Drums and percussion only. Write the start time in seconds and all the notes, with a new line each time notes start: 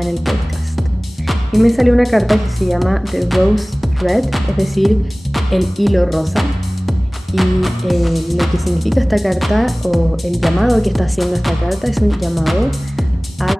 0.02 open hi-hat
0.17 closed hi-hat
0.27 kick, clap, closed hi-hat
0.42 closed hi-hat
0.53 open hi-hat
0.67 closed hi-hat
0.78 kick, closed hi-hat
1.04 open hi-hat
1.18 closed hi-hat
1.29 kick, clap, closed hi-hat
1.54 open hi-hat
1.69 closed hi-hat
1.80 kick, closed hi-hat
2.05 open hi-hat
2.20 closed hi-hat
2.31 kick, clap, closed hi-hat
2.45 closed hi-hat
2.56 open hi-hat
2.71 closed hi-hat
2.82 kick, closed hi-hat
3.07 clap, open hi-hat
3.22 closed hi-hat
3.32 kick, clap, closed hi-hat
3.58 open hi-hat
3.72 closed hi-hat
3.83 kick, closed hi-hat
3.98 clap
4.09 open hi-hat
4.23 closed hi-hat
4.34 kick, clap, closed hi-hat
4.49 closed hi-hat
4.60 open hi-hat
4.74 closed hi-hat
4.85 kick, closed hi-hat
5.10 open hi-hat
5.25 closed hi-hat
5.36 kick, clap, closed hi-hat
5.61 open hi-hat
5.76 closed hi-hat
5.87 kick, closed hi-hat
6.12 open hi-hat
6.27 closed hi-hat
6.37 kick, clap, closed hi-hat
6.52 closed hi-hat
6.63 open hi-hat
6.78 closed hi-hat
6.88 kick, closed hi-hat
7.14 clap, open hi-hat
7.28 closed hi-hat
7.39 kick, clap, closed hi-hat
7.65 clap, open hi-hat
7.79 closed hi-hat
7.90 kick, closed hi-hat, crash, cabasa
8.05 clap
8.16 open hi-hat, cabasa
8.30 closed hi-hat, cabasa
8.41 kick, clap, closed hi-hat, cabasa
8.56 closed hi-hat
8.66 open hi-hat, cabasa
8.81 closed hi-hat, cabasa
8.92 kick, closed hi-hat, cabasa
9.17 open hi-hat, cabasa
9.32 closed hi-hat, cabasa
9.43 kick, clap, closed hi-hat, cabasa
9.68 open hi-hat, cabasa
9.83 closed hi-hat, cabasa
9.93 kick, closed hi-hat, cabasa
10.19 open hi-hat, cabasa
10.34 closed hi-hat, cabasa
10.44 kick, clap, closed hi-hat, cabasa
10.59 closed hi-hat
10.70 open hi-hat, cabasa
10.84 closed hi-hat, cabasa
10.95 kick, closed hi-hat, cabasa
11.21 clap, open hi-hat, cabasa
11.35 closed hi-hat, cabasa
11.46 kick, clap, closed hi-hat, cabasa
11.71 open hi-hat, cabasa
11.86 closed hi-hat, cabasa
11.97 kick, closed hi-hat, cabasa
12.12 clap
12.22 open hi-hat, cabasa
12.37 closed hi-hat, cabasa
12.48 kick, clap, closed hi-hat, cabasa
12.62 closed hi-hat
12.73 open hi-hat, cabasa
12.88 closed hi-hat, cabasa
12.99 kick, closed hi-hat, cabasa
13.24 open hi-hat, cabasa
13.39 closed hi-hat, cabasa
13.49 kick, clap, closed hi-hat, cabasa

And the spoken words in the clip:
en el podcast. Y me salió una carta que se llama The Rose Thread, es decir, el hilo rosa. Y eh, lo que significa esta carta o el llamado que está haciendo esta carta es un llamado a